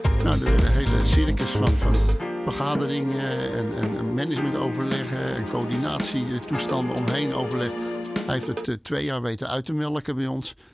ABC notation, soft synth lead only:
X:1
M:4/4
L:1/16
Q:"Swing 16ths" 1/4=111
K:Gphr
V:1 name="Soft synth lead"
z16 | F2 G2 B2 A2 B3 G3 F2 | E8 z8 | F2 G2 B2 A2 F8 |]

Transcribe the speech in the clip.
Nou, er werden hele circus van, van vergaderingen en, en managementoverleggen en coördinatietoestanden omheen overlegd. Hij heeft het eh, twee jaar weten uit te melken bij ons.